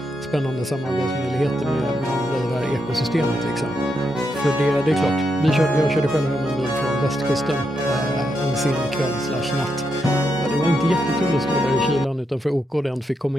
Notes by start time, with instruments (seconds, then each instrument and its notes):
Already playing: tuba C#2, pipe organ F3 G#3 C#4 G#4, french horn section C#4, trumpet section C#5
0.85 tuba F#2, pipe organ C#3 F#3 C#4 A#4, trombone section F#3, french horn section F#4, trumpet section F#5
1.43 tuba C#2, trombone section C#3, french horn section C#4, trumpet section C#5
1.62 tuba D#2, trombone section D#3, french horn section D#4, trumpet section D#5
1.81 tuba C#2, trombone section C#3, french horn section C#4, trumpet section C#5
2.01 tuba A#1, trombone section A#2, french horn section A#3, trumpet section A#4
2.59 tuba A#1, trombone section A#2, french horn section A#3, trumpet section A#4
2.88 tuba A#1, trombone section A#2, french horn section A#3, trumpet section A#4
3.17 tuba A#1, trombone section A#2, french horn section A#3, trumpet section A#4
3.74 tuba C#2, trombone section C#3, french horn section C#4, trumpet section C#5
3.94 tuba C#2, trombone section C#3, french horn section C#4, trumpet section C#5
4.13 tuba B1, trombone section B2, french horn section B3, trumpet section B4
4.32 tuba C#2, trombone section C#3, french horn section C#4, trumpet section C#5
4.88 tuba F#2, trombone section F#3, french horn section F#4, trumpet section F#5
5.46 tuba C#2, pipe organ C#3 F3 C#4 G#4, timpani C#3, french horn section F3 C#4, trombone section G#3, trumpet section G#5
6.04 trombone section D#3, trumpet section D#5
6.23 trombone section F3, trumpet section F5
6.43 trombone section D#3, trumpet section D#5
6.62 trombone section C#3, trumpet section C#5
7.19 trombone section C#3, trumpet section C#5
7.48 trombone section C#3, trumpet section C#5
7.76 trombone section C#3, trumpet section C#5
8.33 trombone section F3, trumpet section F5
8.52 trombone section F3, trumpet section F5
8.71 trombone section D#3, trumpet section D#5
8.90 trombone section F3, trumpet section F5
9.46 trombone section F3, trumpet section F5
9.89 trombone section F3, trumpet section F5
10.03 tuba C#2, timpani C#3, pipe organ C#3 F#3 C#4 A#4, french horn section F#3 A#3, trombone section F#3, trumpet section F#5
10.46 trombone section A#3, trumpet section A#5
10.60 trombone section C#4, trumpet section C#6
10.90 trombone section A#3, trumpet section A#5
11.05 trombone section A#3, trumpet section A#5
11.19 trombone section F#3, trumpet section F#5
11.46 trombone section A#3, trumpet section A#5
11.75 trombone section A#3, trumpet section A#5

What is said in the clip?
spännande samarbetsmöjligheter med, med andra i det här ekosystemet. Liksom. För det, det är klart, vi körde, jag körde själv hem en bil från västkusten eh, en sen kväll slash natt. Och det var inte jättekul att stå där i kylan utanför OK inte fick komma